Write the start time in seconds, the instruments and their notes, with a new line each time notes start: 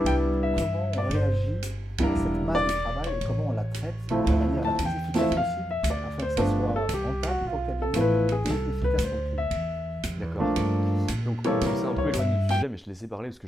Already playing: upright piano G3 B3 D4 E4
0.05 upright bass C2, upright piano G5, ride
0.43 upright piano E5
0.57 upright bass G2, hi-hat pedal, ride
0.93 ride
0.98 upright piano D5
1.10 upright bass G1, ride
1.15 upright piano C5
1.63 hi-hat pedal, ride
1.98 upright piano G3 A#3 D4 E4, kick, ride
2.03 upright piano A#4
2.16 upright bass E1
2.55 upright piano D5
2.69 hi-hat pedal, ride
3.04 upright piano C#5, ride
3.21 upright bass A1, ride
3.74 hi-hat pedal, ride
4.09 upright piano D2 F3 A3 C4 E4, ride
4.26 upright bass D2, ride
4.65 upright piano A5
4.79 upright bass E2, hi-hat pedal, ride
4.85 upright piano G5
5.14 upright piano F3 A3 C4 E4, snare, ride
5.18 upright piano E5
5.31 upright bass F2, ride
5.37 upright piano F5
5.71 upright piano E5
5.83 upright bass D2, hi-hat pedal, ride
5.90 upright piano D5
6.19 upright piano C5, ride
6.37 upright bass G1, upright piano F3 A3 B3 D4, ride
6.42 upright piano B4
6.76 upright piano A4
6.89 upright bass C2, hi-hat pedal, ride
6.94 upright piano G4
7.23 ride
7.28 upright piano F#4
7.41 upright bass B1
7.47 upright piano F4
7.82 upright piano A4
7.94 upright bass A1, upright piano F3 A3 B3 E4, hi-hat pedal, ride
8.01 upright piano B4
8.29 upright piano G#4, ride
8.46 upright bass C2, snare, ride
8.50 upright piano A4
8.82 upright piano B4, kick
8.98 upright bass D2, hi-hat pedal, ride
9.04 upright piano C5
9.38 upright piano E5
9.51 upright bass E2, ride
10.03 upright bass F2, hi-hat pedal, ride
10.22 upright bass E2
10.39 upright bass C2, upright piano F3 A3 A#3 D4
10.56 upright bass G2, ride
11.08 upright bass A#2, hi-hat pedal, ride
11.44 upright piano E3 G3 A#3 A4 C#5, ride
11.61 upright bass C3, snare, ride
11.66 upright piano A#4
11.97 upright piano C#5, kick
12.13 upright bass G2, hi-hat pedal, ride
12.19 upright piano E5
12.49 upright piano G5, snare, ride